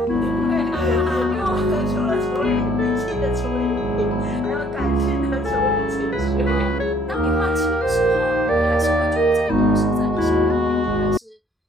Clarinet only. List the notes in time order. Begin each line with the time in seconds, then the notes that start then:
0.09 E4
0.76 F#4
1.10 F#4
1.34 A4
1.43 G#4
2.10 G#4
2.44 G#4
2.78 A4
3.12 G#4
4.79 G#4
5.45 A4
6.12 B4
6.47 B4
6.80 C#5
7.08 C5
7.14 A#4
7.82 C5
8.49 D5
8.83 D5
9.16 D#5
9.50 D#4
10.18 E4
10.51 F#4